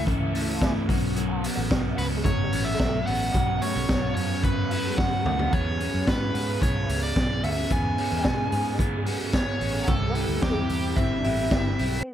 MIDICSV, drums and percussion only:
0, 0, Header, 1, 2, 480
1, 0, Start_track
1, 0, Tempo, 544959
1, 1022, Time_signature, 4, 2, 24, 8
1, 10597, End_track
2, 0, Start_track
2, 0, Title_t, "Drums"
2, 61, Note_on_c, 9, 36, 81
2, 68, Note_on_c, 9, 42, 70
2, 149, Note_off_c, 9, 36, 0
2, 156, Note_off_c, 9, 42, 0
2, 306, Note_on_c, 9, 46, 72
2, 394, Note_off_c, 9, 46, 0
2, 542, Note_on_c, 9, 36, 99
2, 546, Note_on_c, 9, 38, 91
2, 549, Note_on_c, 9, 42, 70
2, 630, Note_off_c, 9, 36, 0
2, 634, Note_off_c, 9, 38, 0
2, 637, Note_off_c, 9, 42, 0
2, 784, Note_on_c, 9, 36, 91
2, 788, Note_on_c, 9, 46, 68
2, 872, Note_off_c, 9, 36, 0
2, 876, Note_off_c, 9, 46, 0
2, 1023, Note_on_c, 9, 42, 58
2, 1112, Note_off_c, 9, 42, 0
2, 1267, Note_on_c, 9, 46, 66
2, 1355, Note_off_c, 9, 46, 0
2, 1505, Note_on_c, 9, 36, 115
2, 1507, Note_on_c, 9, 38, 101
2, 1513, Note_on_c, 9, 42, 77
2, 1593, Note_off_c, 9, 36, 0
2, 1595, Note_off_c, 9, 38, 0
2, 1601, Note_off_c, 9, 42, 0
2, 1744, Note_on_c, 9, 46, 63
2, 1832, Note_off_c, 9, 46, 0
2, 1981, Note_on_c, 9, 36, 83
2, 1986, Note_on_c, 9, 42, 65
2, 2069, Note_off_c, 9, 36, 0
2, 2074, Note_off_c, 9, 42, 0
2, 2224, Note_on_c, 9, 46, 66
2, 2312, Note_off_c, 9, 46, 0
2, 2463, Note_on_c, 9, 36, 99
2, 2463, Note_on_c, 9, 38, 89
2, 2465, Note_on_c, 9, 42, 74
2, 2551, Note_off_c, 9, 36, 0
2, 2551, Note_off_c, 9, 38, 0
2, 2553, Note_off_c, 9, 42, 0
2, 2705, Note_on_c, 9, 46, 77
2, 2793, Note_off_c, 9, 46, 0
2, 2944, Note_on_c, 9, 42, 63
2, 2945, Note_on_c, 9, 36, 83
2, 3032, Note_off_c, 9, 42, 0
2, 3034, Note_off_c, 9, 36, 0
2, 3185, Note_on_c, 9, 46, 70
2, 3273, Note_off_c, 9, 46, 0
2, 3424, Note_on_c, 9, 38, 100
2, 3429, Note_on_c, 9, 36, 106
2, 3430, Note_on_c, 9, 42, 75
2, 3512, Note_off_c, 9, 38, 0
2, 3517, Note_off_c, 9, 36, 0
2, 3518, Note_off_c, 9, 42, 0
2, 3667, Note_on_c, 9, 46, 62
2, 3755, Note_off_c, 9, 46, 0
2, 3907, Note_on_c, 9, 36, 83
2, 3911, Note_on_c, 9, 42, 64
2, 3995, Note_off_c, 9, 36, 0
2, 3999, Note_off_c, 9, 42, 0
2, 4146, Note_on_c, 9, 46, 72
2, 4234, Note_off_c, 9, 46, 0
2, 4387, Note_on_c, 9, 38, 50
2, 4388, Note_on_c, 9, 36, 105
2, 4475, Note_off_c, 9, 38, 0
2, 4476, Note_off_c, 9, 36, 0
2, 4630, Note_on_c, 9, 45, 71
2, 4718, Note_off_c, 9, 45, 0
2, 4749, Note_on_c, 9, 43, 77
2, 4837, Note_off_c, 9, 43, 0
2, 4869, Note_on_c, 9, 42, 63
2, 4870, Note_on_c, 9, 36, 91
2, 4957, Note_off_c, 9, 42, 0
2, 4958, Note_off_c, 9, 36, 0
2, 5111, Note_on_c, 9, 46, 68
2, 5199, Note_off_c, 9, 46, 0
2, 5350, Note_on_c, 9, 38, 100
2, 5352, Note_on_c, 9, 36, 119
2, 5355, Note_on_c, 9, 42, 77
2, 5438, Note_off_c, 9, 38, 0
2, 5440, Note_off_c, 9, 36, 0
2, 5444, Note_off_c, 9, 42, 0
2, 5590, Note_on_c, 9, 46, 64
2, 5678, Note_off_c, 9, 46, 0
2, 5829, Note_on_c, 9, 36, 86
2, 5835, Note_on_c, 9, 42, 65
2, 5917, Note_off_c, 9, 36, 0
2, 5923, Note_off_c, 9, 42, 0
2, 6071, Note_on_c, 9, 46, 70
2, 6159, Note_off_c, 9, 46, 0
2, 6309, Note_on_c, 9, 36, 108
2, 6310, Note_on_c, 9, 38, 90
2, 6313, Note_on_c, 9, 42, 64
2, 6397, Note_off_c, 9, 36, 0
2, 6398, Note_off_c, 9, 38, 0
2, 6401, Note_off_c, 9, 42, 0
2, 6550, Note_on_c, 9, 46, 74
2, 6638, Note_off_c, 9, 46, 0
2, 6787, Note_on_c, 9, 42, 63
2, 6788, Note_on_c, 9, 36, 91
2, 6875, Note_off_c, 9, 42, 0
2, 6876, Note_off_c, 9, 36, 0
2, 7029, Note_on_c, 9, 46, 72
2, 7117, Note_off_c, 9, 46, 0
2, 7261, Note_on_c, 9, 38, 106
2, 7267, Note_on_c, 9, 36, 113
2, 7267, Note_on_c, 9, 42, 78
2, 7349, Note_off_c, 9, 38, 0
2, 7355, Note_off_c, 9, 36, 0
2, 7355, Note_off_c, 9, 42, 0
2, 7503, Note_on_c, 9, 46, 56
2, 7592, Note_off_c, 9, 46, 0
2, 7743, Note_on_c, 9, 36, 86
2, 7748, Note_on_c, 9, 42, 65
2, 7831, Note_off_c, 9, 36, 0
2, 7836, Note_off_c, 9, 42, 0
2, 7982, Note_on_c, 9, 46, 74
2, 8070, Note_off_c, 9, 46, 0
2, 8221, Note_on_c, 9, 38, 92
2, 8222, Note_on_c, 9, 36, 100
2, 8224, Note_on_c, 9, 42, 70
2, 8309, Note_off_c, 9, 38, 0
2, 8310, Note_off_c, 9, 36, 0
2, 8312, Note_off_c, 9, 42, 0
2, 8463, Note_on_c, 9, 46, 77
2, 8551, Note_off_c, 9, 46, 0
2, 8698, Note_on_c, 9, 42, 66
2, 8701, Note_on_c, 9, 36, 95
2, 8786, Note_off_c, 9, 42, 0
2, 8789, Note_off_c, 9, 36, 0
2, 8938, Note_on_c, 9, 46, 71
2, 9026, Note_off_c, 9, 46, 0
2, 9180, Note_on_c, 9, 38, 101
2, 9183, Note_on_c, 9, 36, 115
2, 9186, Note_on_c, 9, 42, 79
2, 9268, Note_off_c, 9, 38, 0
2, 9271, Note_off_c, 9, 36, 0
2, 9274, Note_off_c, 9, 42, 0
2, 9418, Note_on_c, 9, 46, 62
2, 9506, Note_off_c, 9, 46, 0
2, 9660, Note_on_c, 9, 36, 91
2, 9663, Note_on_c, 9, 42, 69
2, 9748, Note_off_c, 9, 36, 0
2, 9751, Note_off_c, 9, 42, 0
2, 9902, Note_on_c, 9, 46, 70
2, 9990, Note_off_c, 9, 46, 0
2, 10141, Note_on_c, 9, 36, 104
2, 10141, Note_on_c, 9, 38, 92
2, 10144, Note_on_c, 9, 42, 69
2, 10229, Note_off_c, 9, 36, 0
2, 10229, Note_off_c, 9, 38, 0
2, 10232, Note_off_c, 9, 42, 0
2, 10385, Note_on_c, 9, 46, 74
2, 10473, Note_off_c, 9, 46, 0
2, 10597, End_track
0, 0, End_of_file